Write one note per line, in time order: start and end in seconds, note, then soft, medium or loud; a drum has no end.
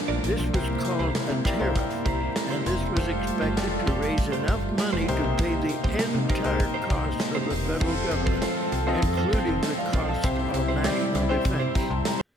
0.00 0.56 A#2 medium
0.00 0.52 F3 medium
0.00 0.52 A#3 medium
0.00 0.52 D4 medium
0.00 0.56 D4 medium
0.00 0.56 F4 medium
0.00 0.55 A#4 medium
0.00 0.56 B4 medium
0.00 0.55 C5 medium
0.00 0.56 D5 medium
0.08 0.20 A#1 medium
0.08 0.22 D4 medium
0.08 0.23 F4 medium
0.08 0.23 A#4 medium
0.08 0.23 D5 medium
0.24 0.35 A#1 medium
0.24 muted clean electric guitar stroke soft
0.24 closed hi-hat medium
0.24 tambourine medium
0.39 0.50 B1 medium
0.39 muted clean electric guitar stroke soft
0.54 0.77 C2 loud
0.54 1.41 C3 medium
0.54 2.94 C3 medium
0.54 0.82 A#3 medium
0.54 2.94 A#3 medium
0.54 1.23 E4 medium
0.54 0.82 E4 medium
0.54 2.94 E4 medium
0.54 1.23 G4 medium
0.54 0.82 G4 medium
0.54 1.23 A#4 medium
0.54 1.23 C5 medium
0.54 0.83 C5 medium
0.54 kick loud
0.54 closed hi-hat medium
0.54 tambourine soft
0.84 muted clean electric guitar stroke soft
0.84 closed hi-hat medium
0.84 tambourine soft
0.99 1.11 C2 loud
0.99 1.12 A#3 medium
0.99 1.12 E4 soft
0.99 1.11 G4 medium
0.99 1.11 C5 medium
0.99 tambourine soft
1.15 1.21 C3 soft
1.15 snare loud
1.15 closed hi-hat medium
1.15 tambourine medium
1.30 1.41 C3 medium
1.30 muted clean electric guitar stroke soft
1.45 1.60 A#3 medium
1.45 1.56 E4 medium
1.45 1.60 E4 medium
1.45 1.57 G4 medium
1.45 1.59 G4 medium
1.45 1.57 A#4 medium
1.45 1.59 C5 medium
1.45 1.57 D5 medium
1.45 1.59 E5 medium
1.45 kick medium
1.45 closed hi-hat medium
1.45 tambourine soft
1.60 1.83 C2 medium
1.60 2.52 E4 medium
1.60 2.52 G4 medium
1.60 2.52 A#4 medium
1.60 2.53 C5 medium
1.60 1.74 F5 medium
1.60 muted clean electric guitar stroke soft
1.75 2.04 G5 medium
1.75 muted clean electric guitar stroke soft
1.75 kick medium
1.75 closed hi-hat medium
1.75 tambourine soft
1.90 muted clean electric guitar stroke soft
1.90 closed hi-hat soft
2.05 2.28 C2 medium
2.05 2.20 A#3 medium
2.05 2.20 E4 medium
2.05 2.20 G4 medium
2.05 2.19 C5 medium
2.05 2.34 A#5 medium
2.05 kick medium
2.05 closed hi-hat medium
2.05 tambourine soft
2.20 2.33 A#3 soft
2.20 2.33 E4 medium
2.20 2.32 G4 medium
2.20 2.32 C5 medium
2.36 2.64 A#5 medium
2.36 snare loud
2.36 closed hi-hat medium
2.36 tambourine medium
2.50 2.65 A#3 medium
2.50 2.65 E4 medium
2.50 2.66 G4 medium
2.50 2.66 C5 medium
2.66 2.89 E1 medium
2.66 2.94 C6 medium
2.66 muted clean electric guitar stroke soft
2.66 closed hi-hat medium
2.66 tambourine medium
2.81 muted clean electric guitar stroke soft
2.96 3.31 F1 loud
2.96 5.07 G3 medium
2.96 3.24 A3 medium
2.96 5.07 A3 medium
2.96 3.42 F4 medium
2.96 3.25 F4 medium
2.96 5.07 F4 medium
2.96 3.42 G4 medium
2.96 3.25 G4 medium
2.96 3.43 A4 medium
2.96 3.43 C5 medium
2.96 3.25 C5 medium
2.96 kick loud
2.96 closed hi-hat medium
2.96 tambourine soft
3.12 tambourine soft
3.26 muted clean electric guitar stroke soft
3.26 closed hi-hat medium
3.26 tambourine soft
3.41 3.58 G1 medium
3.41 3.54 A3 medium
3.41 3.54 F4 medium
3.41 3.53 G4 medium
3.41 3.53 C5 medium
3.41 tambourine soft
3.57 3.80 F1 medium
3.57 3.80 F4 medium
3.57 3.80 G4 medium
3.57 3.80 A4 medium
3.57 3.81 D5 medium
3.57 snare loud
3.57 closed hi-hat medium
3.57 tambourine medium
3.72 muted clean electric guitar stroke soft
3.87 4.10 F1 loud
3.87 4.02 A3 medium
3.87 4.79 F4 medium
3.87 4.02 F4 medium
3.87 4.79 G4 medium
3.87 4.02 G4 medium
3.87 4.79 A4 medium
3.87 4.01 C5 medium
3.87 4.80 D5 medium
3.87 kick medium
3.87 closed hi-hat medium
3.87 tambourine soft
4.02 muted clean electric guitar stroke soft
4.02 closed hi-hat soft
4.02 tambourine soft
4.17 muted clean electric guitar stroke soft
4.17 kick medium
4.17 closed hi-hat medium
4.17 tambourine soft
4.32 4.46 A3 medium
4.32 4.47 F4 medium
4.32 4.47 G4 medium
4.32 4.47 C5 medium
4.32 closed hi-hat soft
4.47 4.71 G1 loud
4.47 muted clean electric guitar stroke soft
4.47 kick medium
4.47 closed hi-hat medium
4.47 tambourine soft
4.63 muted clean electric guitar stroke soft
4.78 muted clean electric guitar stroke soft
4.78 snare loud
4.78 closed hi-hat medium
4.78 tambourine medium
4.93 5.05 F1 medium
4.93 5.08 A3 medium
4.93 5.08 F4 medium
4.93 5.08 G4 medium
4.93 5.08 C5 medium
5.08 5.20 C2 medium
5.08 5.96 C3 medium
5.08 7.79 C3 medium
5.08 7.79 A#3 medium
5.08 6.05 D#4 medium
5.08 7.79 D#4 medium
5.08 6.05 G4 medium
5.08 6.06 A#4 medium
5.08 6.06 C5 loud
5.08 muted clean electric guitar stroke soft
5.08 closed hi-hat medium
5.08 tambourine medium
5.23 5.35 B1 medium
5.23 muted clean electric guitar stroke medium
5.38 5.62 C2 loud
5.38 5.66 A#3 medium
5.38 5.67 D#4 medium
5.38 5.67 G4 medium
5.38 5.67 C5 medium
5.38 kick loud
5.38 closed hi-hat medium
5.38 tambourine soft
5.54 tambourine soft
5.69 muted clean electric guitar stroke soft
5.69 closed hi-hat medium
5.69 tambourine soft
5.84 5.96 C2 medium
5.84 5.96 A#3 medium
5.84 5.96 D#4 medium
5.84 5.96 G4 medium
5.84 5.96 C5 medium
5.84 kick medium
5.84 tambourine soft
5.99 6.05 C3 soft
5.99 snare loud
5.99 closed hi-hat medium
5.99 tambourine medium
6.14 6.26 C3 medium
6.14 muted clean electric guitar stroke soft
6.29 6.44 A#3 medium
6.29 6.41 D#4 medium
6.29 6.45 D#4 medium
6.29 6.41 G4 medium
6.29 6.44 G4 medium
6.29 6.41 A#4 medium
6.29 6.43 C5 medium
6.29 6.42 D#5 medium
6.29 kick medium
6.29 closed hi-hat medium
6.29 tambourine soft
6.44 6.68 C2 medium
6.44 7.37 D#4 medium
6.44 7.37 G4 medium
6.44 7.37 A#4 medium
6.44 7.37 C5 medium
6.44 muted clean electric guitar stroke soft
6.44 closed hi-hat soft
6.59 muted clean electric guitar stroke soft
6.59 kick medium
6.59 closed hi-hat medium
6.59 tambourine soft
6.74 6.88 A#3 medium
6.74 6.89 D#4 medium
6.74 6.89 G4 medium
6.74 6.90 C5 medium
6.90 7.13 C2 loud
6.90 muted clean electric guitar stroke soft
6.90 kick medium
6.90 closed hi-hat medium
6.90 tambourine soft
7.05 muted clean electric guitar stroke medium
7.20 muted clean electric guitar stroke soft
7.20 snare loud
7.20 closed hi-hat medium
7.20 tambourine medium
7.35 7.49 A#3 medium
7.35 7.50 D#4 medium
7.35 7.50 G4 medium
7.35 7.50 C5 medium
7.50 7.74 E1 medium
7.50 muted clean electric guitar stroke soft
7.50 open hi-hat medium
7.50 tambourine medium
7.65 muted clean electric guitar stroke soft
7.80 8.04 F1 loud
7.80 10.21 F3 medium
7.80 7.96 C4 medium
7.80 8.27 C4 medium
7.80 10.21 C4 medium
7.80 7.96 F4 medium
7.80 8.27 F4 medium
7.80 10.21 A4 medium
7.80 8.27 A4 medium
7.80 7.95 A4 medium
7.80 8.28 C5 medium
7.80 7.95 C5 medium
7.80 kick loud
7.80 crash medium
7.80 tambourine soft
7.96 muted clean electric guitar stroke medium
7.96 tambourine soft
8.11 8.46 F1 loud
8.11 muted clean electric guitar stroke soft
8.11 closed hi-hat medium
8.11 tambourine soft
8.26 8.39 C4 medium
8.26 8.39 F4 medium
8.26 8.38 A4 medium
8.26 8.38 C5 medium
8.26 kick medium
8.26 tambourine soft
8.41 8.76 C4 medium
8.41 8.56 C4 medium
8.41 8.76 F4 medium
8.41 8.57 F4 medium
8.41 8.76 A4 medium
8.41 8.56 A4 medium
8.41 8.77 C5 medium
8.41 8.56 C5 medium
8.41 snare loud
8.41 closed hi-hat loud
8.41 tambourine medium
8.57 muted clean electric guitar stroke medium
8.72 8.95 C2 medium
8.72 muted clean electric guitar stroke soft
8.72 closed hi-hat medium
8.72 tambourine soft
8.87 9.22 C4 medium
8.87 9.00 C4 medium
8.87 9.22 F4 medium
8.87 8.99 F4 medium
8.87 9.22 A4 medium
8.87 8.99 A4 medium
8.87 8.99 C5 medium
8.87 9.22 D#5 loud
8.87 tambourine soft
9.02 9.25 F2 medium
9.02 kick medium
9.02 closed hi-hat loud
9.02 tambourine soft
9.17 9.31 C4 medium
9.17 9.32 F4 medium
9.17 9.33 A4 medium
9.17 9.32 C5 medium
9.33 9.44 C4 medium
9.33 9.67 C4 medium
9.33 9.68 F4 medium
9.33 9.45 F4 medium
9.33 9.68 A4 medium
9.33 9.45 A4 medium
9.33 9.68 C5 medium
9.33 9.45 C5 medium
9.33 kick loud
9.33 closed hi-hat medium
9.33 tambourine soft
9.48 9.59 F1 medium
9.48 muted clean electric guitar stroke soft
9.63 muted clean electric guitar stroke soft
9.63 snare loud
9.63 closed hi-hat medium
9.63 tambourine medium
9.78 9.93 D5 medium
9.78 9.93 F5 medium
9.78 muted clean electric guitar stroke soft
9.93 10.16 B1 medium
9.93 10.08 C4 medium
9.93 10.08 F4 medium
9.93 10.07 A4 medium
9.93 10.07 C5 medium
9.93 10.08 D#5 medium
9.93 10.08 G5 medium
9.93 kick medium
9.93 closed hi-hat medium
9.93 tambourine medium
10.08 10.21 C4 medium
10.08 10.21 F4 medium
10.08 10.20 A4 medium
10.08 10.20 C5 medium
10.08 10.38 F5 medium
10.08 10.38 A5 medium
10.23 10.46 C2 loud
10.23 11.11 C3 medium
10.23 12.21 C3 medium
10.23 12.21 G3 medium
10.23 10.38 C4 medium
10.23 10.70 C4 medium
10.23 10.70 E4 medium
10.23 10.38 E4 medium
10.23 12.21 E4 medium
10.23 10.70 G4 medium
10.23 10.38 G4 medium
10.23 10.70 C5 medium
10.23 10.37 C5 medium
10.23 kick loud
10.23 closed hi-hat loud
10.23 tambourine soft
10.38 muted clean electric guitar stroke soft
10.38 tambourine soft
10.53 10.88 C2 loud
10.53 muted clean electric guitar stroke soft
10.53 closed hi-hat medium
10.53 tambourine medium
10.68 10.81 C4 medium
10.68 10.81 E4 medium
10.68 10.81 G4 medium
10.68 10.80 C5 medium
10.84 10.99 C4 medium
10.84 11.19 C4 medium
10.84 11.19 E4 medium
10.84 10.99 E4 medium
10.84 11.19 G4 medium
10.84 10.99 G4 medium
10.84 10.98 C5 medium
10.84 11.19 D5 medium
10.84 snare loud
10.84 closed hi-hat loud
10.84 tambourine medium
10.99 muted clean electric guitar stroke soft
11.14 11.38 C2 loud
11.14 muted clean electric guitar stroke soft
11.14 closed hi-hat medium
11.14 tambourine soft
11.29 11.64 C4 medium
11.29 11.42 C4 soft
11.29 11.64 E4 medium
11.29 11.42 E4 medium
11.29 11.64 G4 medium
11.29 11.42 G4 medium
11.29 11.41 C5 medium
11.29 11.65 C5 loud
11.44 11.68 C3 loud
11.44 muted clean electric guitar stroke soft
11.44 kick medium
11.44 closed hi-hat medium
11.44 tambourine soft
11.60 11.73 C4 medium
11.60 11.74 E4 medium
11.60 11.75 G4 medium
11.60 11.75 C5 medium
11.75 11.86 C4 medium
11.75 11.87 E4 medium
11.75 11.87 G4 medium
11.75 11.87 C5 medium
11.75 11.90 G5 medium
11.75 11.90 A#5 medium
11.75 kick medium
11.75 closed hi-hat medium
11.75 tambourine soft
11.90 12.02 C2 medium
11.90 12.05 A5 medium
11.90 12.05 C6 medium
11.90 muted clean electric guitar stroke soft
12.05 12.20 G5 medium
12.05 12.20 A#5 medium
12.05 muted clean electric guitar stroke soft
12.05 snare loud
12.05 closed hi-hat medium
12.05 tambourine medium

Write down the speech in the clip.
This was called a tariff, and this was expected to raise enough money to pay the entire cost of the federal government, including the cost of national defense.